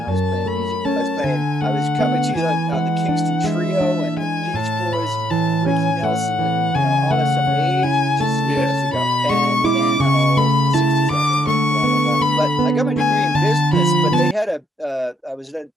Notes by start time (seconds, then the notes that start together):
0.07 F#2 A5
0.46 A3 B5
0.85 A3 C#4 A5
1.23 D3 G#5
1.61 A3 F#5
1.99 A3 B3
2.35 E3 G#5
2.72 G#3 F#5
3.09 D4
3.44 G#3 E5
3.81 D4
4.17 G#3 G#5
4.54 A2 A5
4.92 A3 B5
5.30 E3 A5
5.66 C#4 G#5
6.03 A3 F#5
6.39 E3
6.74 C#3 G#5
7.11 A3 F#5
7.47 C#4
7.83 E4 G#5
8.20 A3 A5
8.57 C#4
8.93 B2 B5
9.29 G#3 C#6
9.64 G#3 E4 D6
10.00 C#3 C#6
10.37 A3 B5
10.73 A3 E4 A5
11.09 D3 D6
11.47 A3 C#6
11.83 B3
12.21 A3 B5
12.59 B3
12.96 A3 G#5
13.35 D3 A5
13.73 F3 B5
14.12 F3 B3 A5